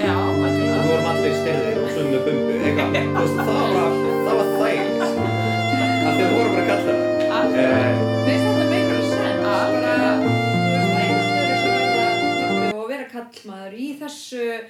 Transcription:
X:1
M:3/4
L:1/16
Q:1/4=71
K:Gm
V:1 name="Violin"
=e8 d4 | c8 d4 | f8 e4 | d8 e4 |
f12 |]
V:2 name="Harp"
G d d B G d g g G3 B | G d d B G d g g G3 B | F c c A F c E f F3 A | F c c A F c2 e F3 A |
B3 d B2 g g B3 d |]
V:3 name="Grand piano"
(3G,,2 D,2 B,2 (3D2 G2 B2 (3G2 D2 B,2 | (3G,,2 D,2 B,2 (3D2 G2 B2 (3G2 D2 B,2 | (3A,,2 A,2 C2 (3E2 F2 c2 (3F2 E2 C2 | (3A,,2 A,2 C2 (3E2 F2 c2 (3F2 E2 C2 |
(3B,,2 F,2 G,2 (3D2 F2 G2 (3F2 D2 G,2 |]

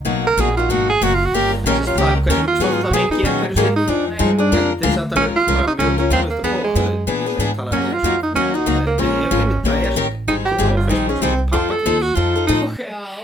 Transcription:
X:1
M:4/4
L:1/8
Q:"Swing" 1/4=188
K:Ebm
V:1 name="Tenor saxophone"
z ^A _A F ^F A (3F =F ^F | =G B, D F G B, D F | (3G F G A E D G, B, E | =D F, A, D2 z3 |
[K:Bbm] D F2 E D D C B, | =B, ^G,3 z4 | D F2 E D E2 B, | D4 z4 |
E =G2 F E D C z | F =A2 G F2 E z |]
V:2 name="Steel-string acoustic guitar"
[=B,,^F,^A,^D^F] z [B,,F,A,DF] [A,DF] [B,,F,A,DF] z [B,,F,A,DF] z | [E,B,D=GB] z [E,B,DGB] [DGB] [E,B,DGB] z [E,B,DGB] z | [E,G,CEA] z [E,G,CEA] [CEA] [E,G,CEA] z [E,G,CEA] z | [F,=CEA] z [F,CEA] [CEA] [F,A,=DFB] z [F,A,DFB] z |
[K:Bbm] [F,A,DFB] z [F,A,DFB] z [F,A,DFB] [DFB] [F,A,DFB] z | [=E,=B,=D^G] z [E,B,DG] z [E,B,DG] [B,DG] [E,B,DG] z | [G,B,EG] z [G,B,EG] z [G,B,EG] [B,EG] [G,B,EG] z | [F,A,DFB] z [F,A,DFB] z [E,B,D=GB] [DGB] [E,B,DGB] z |
[E,=G,CEA] z [E,G,CEA] z [E,G,CEA] [CEA] [E,G,CEA] z | [F,CE=A] z [F,CEA] z [F,CEA] [CEA] [F,CEA] z |]
V:3 name="Upright bass" clef=bass
=B,,,2 ^A,,,2 _A,,,2 ^F,,,2 | =G,,,2 B,,,2 D,,2 E,,2 | A,,2 C, z B,,2 A,,2 | F,,2 =G,,2 F,,2 =D,,2 |
[K:Bbm] B,,, z C,, z D,,2 E,,2 | =E,,2 ^F,,2 B,,2 ^G,,2 | G,,2 F,,2 E,,2 D,,2 | B,,,2 A,,,2 B,,,2 =A,,,2 |
A,,,2 =G,,,2 B,,,2 C,,2 | F,,2 E,,2 F,,2 =A,,2 |]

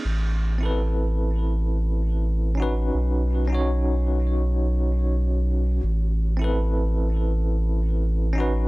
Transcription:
X:1
M:4/4
L:1/16
Q:"Swing 16ths" 1/4=83
K:Am
V:1 name="Tine electric piano"
z3 [CEAB]8- [CEAB]3 [^C^D^FB]2- | [^C^D^FB]3 [CDF^c]12- [CDFc] | z3 [CEAB]8- [CEAB]3 [^C^D^FB]2 |]
V:2 name="Analog synth bass" clef=bass
A,,,16 | B,,,16 | A,,,16 |]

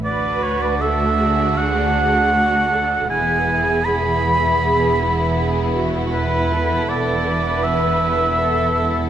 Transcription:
X:1
M:4/4
L:1/16
Q:1/4=79
K:Dlyd
V:1 name="Oboe"
d2 c d e4 f8 | g4 b8- b2 z2 | B4 d4 e8 |]
V:2 name="Viola section"
B4 A2 G6 F2 A2 | G8 G2 E2 G2 F2 | E2 A2 A2 B6 A2 A2 |]
V:3 name="Violin section"
F16 | G16 | A16 |]
V:4 name="Violin section"
[DF]16 | [B,E]16- | [B,E]16 |]
V:5 name="Cello section" clef=bass
D,,16 | E,,16- | E,,16 |]
V:6 name="Double bass section" clef=bass
D,,16 | E,,,16- | E,,,16 |]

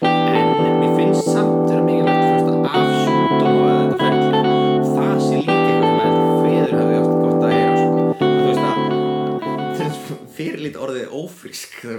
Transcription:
X:1
M:4/4
L:1/16
Q:"Swing 16ths" 1/4=88
K:Em
V:1 name="Clean electric guitar"
G2 A8- A2 G2 z2 | F2 E2 F3 E F A F2 z4 | G2 A8- A2 G2 z2 | F2 E2 F3 E F A F2 z4 |]
V:2 name="Tonewheel organ"
[E,B,DG]3 [E,B,DG]4 [E,B,DG]8 z | [D,A,CF]3 [D,A,CF]4 [D,A,CF]8 z | [E,B,DG]3 [E,B,DG]4 [E,B,DG]8 z | [D,A,CF]3 [D,A,CF]4 [D,A,CF]8 z |]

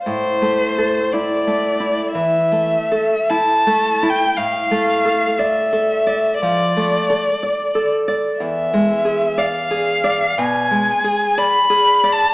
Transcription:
X:1
M:4/4
L:1/16
Q:1/4=59
K:Am
V:1 name="Violin"
c4 d4 e4 a3 g | f4 e4 d6 z2 | e4 f4 ^g4 b3 a |]
V:2 name="Nylon-string guitar"
(3A,,2 A,2 A2 (3E2 A,2 E2 (3E,2 A,2 A2 (3E2 A,2 E2 | (3A,,2 A,2 A2 (3d2 A2 d2 (3F,2 A,2 A2 (3d2 A2 d2 | (3E,,2 ^G,2 ^G2 (3d2 G2 d2 (3B,,2 G,2 G2 (3d2 G2 d2 |]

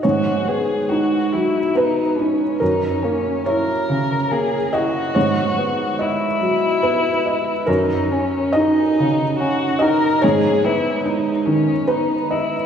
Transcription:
X:1
M:3/4
L:1/8
Q:1/4=71
K:G#m
V:1 name="Violin"
F G F E D C | D C A2 G F- | F2 E4 | D C D2 F A |
G E D C D E |]
V:2 name="Felt piano"
c4 B2 | A2 c3 d | c4 B2 | A2 d3 d |
c4 B2 |]
V:3 name="Felt piano"
G,, B, D F, B, D | F,, A, E C, A, E | G,, B, d F, B, d | F,, C D C, C D |
G,, B, D D, B, d |]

